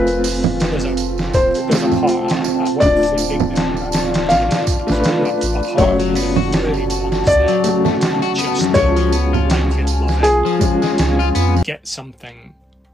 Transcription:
Already playing: sub bass F1, upright piano A3 C4 F4, ambient pad C4 F4 A5, felt piano B4
0.07 closed hi-hat, tambourine
0.24 open hi-hat, tambourine
0.44 tambourine, low conga
0.60 snare, closed hi-hat, tambourine
0.81 tambourine
0.97 closed hi-hat, tambourine
1.18 snare, tambourine
1.33 sub bass D1, felt piano C5, kick, closed hi-hat, tambourine
1.54 closed hi-hat, tambourine
1.69 upright piano A3 C4, snare, closed hi-hat, tambourine
1.74 upright piano F4
1.92 tambourine, low conga
2.07 closed hi-hat, tambourine
2.28 snare, closed hi-hat, tambourine
2.44 tambourine
2.65 closed hi-hat, tambourine
2.80 sub bass D1, upright piano A3 D4, ambient pad F4 D5, felt piano D5, kick, closed hi-hat, tambourine
2.85 upright piano F4
3.03 closed hi-hat, tambourine
3.18 closed hi-hat, tambourine
3.40 tambourine, low conga
3.55 snare, closed hi-hat, tambourine
3.77 tambourine
3.92 snare, closed hi-hat, tambourine
4.14 snare, closed hi-hat, tambourine
4.29 sub bass A1, felt piano F5, snare, closed hi-hat, tambourine
4.51 snare, closed hi-hat, tambourine
4.67 kick, closed hi-hat, tambourine
4.87 sub bass A1, upright piano A3 D4, snare, tambourine
4.92 upright piano B4
5.04 snare, closed hi-hat, tambourine
5.25 tambourine
5.41 sub bass A1, closed hi-hat, tambourine
5.63 tambourine
5.77 sub bass F#1, upright piano C#3 A3, clean electric guitar F#3, ambient pad F#4 A5, felt piano C#5, kick, closed hi-hat, tambourine
5.82 upright piano F#4
6.00 clean electric guitar F#3, closed hi-hat, tambourine
6.15 clean electric guitar B3, open hi-hat, tambourine
6.36 clean electric guitar F#4, tambourine, low conga
6.52 snare, closed hi-hat, tambourine
6.74 tambourine
6.90 closed hi-hat, tambourine
7.12 snare, tambourine
7.27 sub bass C#2, felt piano D5, kick, closed hi-hat, tambourine
7.48 clean electric guitar F#3, closed hi-hat, tambourine
7.64 upright piano C#3 A3, closed hi-hat, tambourine
7.68 upright piano F#4
7.85 clean electric guitar A3, snare, tambourine, low conga
8.01 snare, closed hi-hat, tambourine
8.22 clean electric guitar F#4, closed hi-hat, tambourine
8.38 clean electric guitar B3, closed hi-hat, tambourine
8.59 clean electric guitar F#2, snare, tambourine
8.73 sub bass C#2, clean electric guitar F3, upright piano G#3 C#4, ambient pad F4, felt piano C#5, kick, closed hi-hat, tambourine
8.77 upright piano F4, ambient pad G#5
8.96 clean electric guitar F3, closed hi-hat, tambourine
9.12 clean electric guitar B3, closed hi-hat, tambourine
9.33 clean electric guitar F4, tambourine, low conga
9.50 snare, closed hi-hat, tambourine
9.71 tambourine
9.87 closed hi-hat, tambourine
10.08 snare, tambourine
10.23 sub bass B1, felt piano G#4, closed hi-hat, tambourine
10.45 clean electric guitar F3, tambourine
10.59 upright piano G#3 C#4, kick, closed hi-hat, tambourine
10.63 upright piano F4
10.82 clean electric guitar G#3, snare, tambourine
10.98 sub bass C#2, snare, closed hi-hat, tambourine
11.19 clean electric guitar F4, tambourine
11.35 sub bass F2, clean electric guitar B3, closed hi-hat, tambourine
11.55 clean electric guitar F2, tambourine

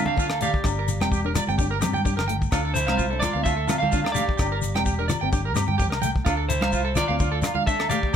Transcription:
Already playing: fingered electric bass D3
0.06 clean electric guitar A4 F5, high conga, low conga
0.16 nylon-string guitar D4, clean electric guitar F4, kick, shekere
0.30 fingered electric bass D2, clean electric guitar A4, cross-stick, low agogo
0.41 nylon-string guitar A3, clean electric guitar G4 D5 F5, closed hi-hat, low conga, shekere
0.54 kick
0.64 fingered electric bass G1, nylon-string guitar D4, muted clean electric guitar stroke, kick, cross-stick, low agogo, shekere
0.79 clean electric guitar A#4
0.88 closed hi-hat, shekere
1.01 fingered electric bass E1, nylon-string guitar C4, clean electric guitar G5, cross-stick, high conga, low agogo, shekere
1.12 clean electric guitar G4, kick, shekere
1.24 nylon-string guitar D4, clean electric guitar A#4
1.34 nylon-string guitar F4, clean electric guitar D5, cross-stick, closed hi-hat, high conga, low conga, low agogo, shekere
1.47 fingered electric bass G1, nylon-string guitar C4, clean electric guitar G5, high conga, shekere
1.58 nylon-string guitar D4, clean electric guitar G4, kick, shekere
1.71 clean electric guitar A#4
1.81 fingered electric bass G2, nylon-string guitar C4, clean electric guitar G4, cross-stick, closed hi-hat, high conga, low agogo, shekere
1.94 clean electric guitar G5, high conga, low conga, shekere
2.05 nylon-string guitar D4, clean electric guitar G4, kick, shekere
2.17 fingered electric bass G1, clean electric guitar A#4, cross-stick, low agogo
2.28 nylon-string guitar A3, clean electric guitar G5, closed hi-hat, low conga
2.42 kick, shekere
2.51 fingered electric bass D2, clean electric guitar D4 F4 A4, nylon-string guitar D4, kick, cross-stick, low agogo, shekere
2.65 clean electric guitar A4
2.74 clean electric guitar E4 C5, closed hi-hat, shekere
2.87 fingered electric bass C2, nylon-string guitar C4, clean electric guitar F5, cross-stick, high conga, low agogo
2.97 clean electric guitar F4, kick, shekere
3.10 nylon-string guitar D4, clean electric guitar A4
3.20 clean electric guitar F4 D5, nylon-string guitar F4, cross-stick, closed hi-hat, high conga, low conga, low agogo, shekere
3.33 fingered electric bass D2, nylon-string guitar C4, clean electric guitar F5
3.44 nylon-string guitar D4, clean electric guitar F4 A4 E5, kick, shekere
3.57 clean electric guitar A4
3.67 fingered electric bass D3, nylon-string guitar C4, clean electric guitar F4, cross-stick, closed hi-hat, high conga, low agogo, shekere
3.78 clean electric guitar A4 F5
3.83 high conga, low conga
3.91 nylon-string guitar D4, clean electric guitar F4, kick, shekere
4.04 fingered electric bass D2, clean electric guitar A4, cross-stick, low agogo
4.12 clean electric guitar G4 D5 F5, shekere
4.16 nylon-string guitar A3, closed hi-hat, low conga
4.29 kick
4.37 fingered electric bass G1, clean electric guitar G4, kick, cross-stick, low agogo, shekere
4.42 nylon-string guitar D4
4.52 clean electric guitar A#4
4.62 closed hi-hat, shekere
4.75 fingered electric bass E1, nylon-string guitar C4, clean electric guitar G5, cross-stick, high conga, low agogo
4.86 clean electric guitar G4, kick, shekere
4.99 nylon-string guitar D4, clean electric guitar A#4
5.08 nylon-string guitar F4, clean electric guitar D5, cross-stick, closed hi-hat, high conga, low conga, low agogo, shekere
5.21 fingered electric bass G1, nylon-string guitar C4, clean electric guitar G5
5.32 nylon-string guitar D4, clean electric guitar G4, kick, shekere
5.45 clean electric guitar A#4
5.55 fingered electric bass G2, nylon-string guitar C4, clean electric guitar G4, cross-stick, closed hi-hat, high conga, low agogo, shekere
5.68 clean electric guitar G5, high conga, low conga
5.78 clean electric guitar G4, muted nylon-string guitar stroke, kick, shekere
5.90 fingered electric bass C2, clean electric guitar A#4, cross-stick, low agogo
6.02 nylon-string guitar A3, clean electric guitar G5, closed hi-hat, low conga, shekere
6.16 kick
6.25 fingered electric bass D2, clean electric guitar D4 F4 A4, nylon-string guitar D4, kick, cross-stick, low agogo, shekere
6.37 clean electric guitar A4
6.49 clean electric guitar E4 C5, closed hi-hat, shekere
6.61 fingered electric bass C2, clean electric guitar F5, cross-stick, high conga, low agogo
6.72 clean electric guitar F4, kick, shekere
6.85 clean electric guitar A4
6.95 nylon-string guitar F4, clean electric guitar F4 D5, cross-stick, closed hi-hat, high conga, low conga, low agogo, shekere
7.08 fingered electric bass D2, nylon-string guitar C4, clean electric guitar F5
7.19 nylon-string guitar D4, clean electric guitar F4, kick, shekere
7.32 clean electric guitar A4
7.42 fingered electric bass D3, clean electric guitar F4, cross-stick, closed hi-hat, high conga, low agogo, shekere
7.55 clean electric guitar F5, high conga, low conga
7.66 nylon-string guitar D4, clean electric guitar A4 E5, muted clean electric guitar stroke, kick, shekere
7.79 fingered electric bass D2, clean electric guitar A4, cross-stick, low agogo
7.89 nylon-string guitar A3, clean electric guitar G4 D5 F5, closed hi-hat, low conga, shekere
8.03 kick

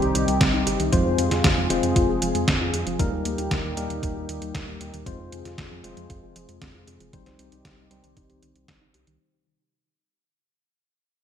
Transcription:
Already playing: analog synth pad C3 D#3 G3 D#4 G4, tine electric piano G3 C4 D#4 C5
0.02 analog synth bass C2, synth arpeggio sound G4, closed hi-hat
0.15 analog synth bass C2, synth arpeggio sound D#3, closed hi-hat
0.28 analog synth bass C2, synth arpeggio sound G3, closed hi-hat
0.41 analog synth bass C2, synth arpeggio sound C4, kick, snare, closed hi-hat
0.54 analog synth bass C2, synth arpeggio sound D#4
0.67 analog synth bass G1, synth arpeggio sound G4, closed hi-hat
0.80 analog synth bass C2, synth arpeggio sound D#3, closed hi-hat
0.92 analog synth bass F2, analog synth pad F3 G#3 F4 G#4, synth arpeggio sound F3, tine electric piano G#3 C4 F4 C5, kick, closed hi-hat
1.06 analog synth bass F2, synth arpeggio sound C5
1.18 analog synth bass F2, synth arpeggio sound C4, closed hi-hat
1.31 analog synth bass F2, synth arpeggio sound F4, snare, closed hi-hat
1.44 analog synth bass F2, synth arpeggio sound G#4, kick, snare, closed hi-hat
1.57 analog synth bass F2, synth arpeggio sound F3
1.70 analog synth bass F1, synth arpeggio sound G#3, tine electric piano G#3 C4 F4 C5, closed hi-hat
1.83 analog synth bass F2, synth arpeggio sound F3, closed hi-hat
1.96 analog synth bass F2, synth arpeggio sound F4, kick, closed hi-hat
2.09 analog synth bass F1, synth arpeggio sound G#4
2.22 analog synth bass F1, synth arpeggio sound F3, closed hi-hat
2.35 analog synth bass F2, synth arpeggio sound G#3, closed hi-hat
2.48 analog synth bass F2, synth arpeggio sound C4, kick, snare, closed hi-hat
2.61 analog synth bass F2, synth arpeggio sound F4
2.74 analog synth bass F2, synth arpeggio sound G#4, closed hi-hat
2.87 analog synth bass F1, synth arpeggio sound F3, closed hi-hat
2.99 analog synth bass D#2, analog synth pad A#2 D#3 G3 D#4 G4, synth arpeggio sound D#3, tine electric piano G3 A#3 D#4 A#4, kick, closed hi-hat
3.12 analog synth bass D#2, synth arpeggio sound A#4
3.25 analog synth bass D#2, synth arpeggio sound A#3, closed hi-hat
3.38 analog synth bass D#2, synth arpeggio sound D#4, closed hi-hat
3.51 analog synth bass D#2, synth arpeggio sound G4, kick, snare, closed hi-hat
3.64 analog synth bass D#2, synth arpeggio sound D#3
3.77 analog synth bass D#2, tine electric piano G3 A#3 D#4 A#4, synth arpeggio sound G3, closed hi-hat
3.90 analog synth bass D#2, synth arpeggio sound D#3, closed hi-hat
4.03 analog synth bass D#2, synth arpeggio sound D#4, kick, closed hi-hat
4.16 analog synth bass D#2, synth arpeggio sound G4
4.29 analog synth bass D#2, synth arpeggio sound D#3, closed hi-hat
4.42 analog synth bass D#2, synth arpeggio sound G3, closed hi-hat
4.55 analog synth bass D#2, synth arpeggio sound A#3, kick, snare, closed hi-hat
4.68 analog synth bass D#2, synth arpeggio sound D#4
4.81 analog synth bass D#2, synth arpeggio sound G4, closed hi-hat
4.93 analog synth bass D#2, synth arpeggio sound D#3, closed hi-hat
5.06 analog synth bass F2, analog synth pad C3 F3 G#3 F4 G#4, synth arpeggio sound F3, tine electric piano G#3 C4 F4 C5, kick, closed hi-hat
5.19 analog synth bass F2, synth arpeggio sound C5
5.32 analog synth bass F2, synth arpeggio sound C4, closed hi-hat
5.45 analog synth bass F2, synth arpeggio sound F4, snare, closed hi-hat
5.58 analog synth bass F2, synth arpeggio sound G#4, kick, snare, closed hi-hat
5.71 analog synth bass F2, synth arpeggio sound F3
5.84 analog synth bass F1, tine electric piano G#3 C4 F4 C5, synth arpeggio sound G#3, closed hi-hat
5.97 analog synth bass F2, synth arpeggio sound F3, closed hi-hat
6.10 analog synth bass F2, synth arpeggio sound F4, kick, closed hi-hat
6.23 analog synth bass F1, synth arpeggio sound G#4
6.36 analog synth bass F1, synth arpeggio sound F3, closed hi-hat
6.49 analog synth bass F2, synth arpeggio sound G#3, closed hi-hat
6.62 analog synth bass F2, synth arpeggio sound C4, kick, snare, closed hi-hat
6.75 analog synth bass F2, synth arpeggio sound F4
6.88 analog synth bass F2, synth arpeggio sound G#4, closed hi-hat
7.00 analog synth bass F1, synth arpeggio sound F3, closed hi-hat
7.13 analog synth bass C2, analog synth pad C3 D#3 G3 D#4 G4, synth arpeggio sound D#3, tine electric piano G3 C4 D#4 C5, kick, closed hi-hat
7.26 analog synth bass C2, synth arpeggio sound C5, snare, closed hi-hat
7.39 analog synth bass C2, synth arpeggio sound C4, closed hi-hat
7.52 analog synth bass C2, synth arpeggio sound D#4, closed hi-hat
7.65 analog synth bass C2, synth arpeggio sound G4, kick, snare, closed hi-hat
7.78 analog synth bass C2, synth arpeggio sound D#3
7.91 analog synth bass C2, tine electric piano G3 C4 D#4 C5, synth arpeggio sound G3, closed hi-hat
8.04 analog synth bass C2, synth arpeggio sound D#3, closed hi-hat
8.17 analog synth bass C2, synth arpeggio sound D#4, kick, closed hi-hat
8.30 analog synth bass C2, synth arpeggio sound G4, closed hi-hat
8.43 analog synth bass C2, synth arpeggio sound D#3, closed hi-hat
8.55 analog synth bass C2, synth arpeggio sound G3, closed hi-hat
8.68 analog synth bass C2, synth arpeggio sound C4, kick, snare, closed hi-hat
8.81 analog synth bass G1, synth arpeggio sound D#4
8.94 analog synth bass C2, synth arpeggio sound G4, closed hi-hat
9.07 analog synth bass C2, synth arpeggio sound D#3, closed hi-hat

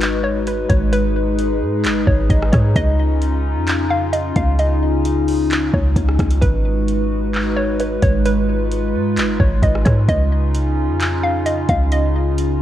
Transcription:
Already playing: 808-style bass G#1, ambient pad G#3 D#4 F#4 B4
0.01 clap, closed hi-hat
0.24 synth pluck C#5
0.47 synth pluck B4, closed hi-hat
0.69 808-style bass G#1, synth pluck C#5, kick, closed hi-hat
0.93 ambient pad G#4, synth pluck B4, closed hi-hat
1.39 closed hi-hat
1.61 808-style bass G#2
1.84 808-style bass G#1, clap, closed hi-hat
2.07 808-style bass G#1, synth pluck C#5, kick
2.30 808-style bass G#1, synth pluck D#5, kick, closed hi-hat
2.42 cross-stick
2.52 808-style bass G#2, synth pluck C#5, kick, cross-stick, closed hi-hat
2.76 808-style bass C#2, ambient pad C#3 C#4 F4, synth pluck D#5, kick, closed hi-hat
3.22 closed hi-hat
3.56 808-style bass F2
3.68 clap, closed hi-hat
3.90 synth pluck F5
4.13 synth pluck D#5, closed hi-hat
4.36 808-style bass C#2, synth pluck F5, kick, closed hi-hat
4.59 synth pluck D#5, closed hi-hat
5.05 closed hi-hat
5.28 open hi-hat
5.51 clap, closed hi-hat
5.74 808-style bass C#2, synth pluck C#5, kick
5.96 808-style bass C#2, kick, closed hi-hat
6.09 cross-stick
6.19 808-style bass C#2, kick, cross-stick, closed hi-hat
6.31 closed hi-hat
6.42 808-style bass G#1, ambient pad G#3 F#4 B4, synth pluck B4, kick, closed hi-hat
6.88 closed hi-hat
7.34 clap, closed hi-hat
7.56 synth pluck C#5
7.80 synth pluck B4, closed hi-hat
8.02 808-style bass G#1, synth pluck C#5, kick, closed hi-hat
8.25 ambient pad F4, synth pluck B4, closed hi-hat
8.71 closed hi-hat
8.94 808-style bass G#2
9.17 808-style bass G#1, clap, closed hi-hat
9.40 808-style bass G#1, synth pluck C#5, kick
9.63 808-style bass G#1, synth pluck D#5, kick, closed hi-hat
9.75 cross-stick
9.85 808-style bass G#2, synth pluck C#5, kick, cross-stick, closed hi-hat
10.09 808-style bass C#2, ambient pad C#3 C#4 D#4 F4, synth pluck D#5, kick, closed hi-hat
10.55 closed hi-hat
10.89 808-style bass F2
11.00 clap, closed hi-hat
11.23 synth pluck F5
11.46 synth pluck D#5, closed hi-hat
11.69 808-style bass C#2, synth pluck F5, kick, closed hi-hat
11.92 synth pluck D#5, closed hi-hat
12.38 closed hi-hat

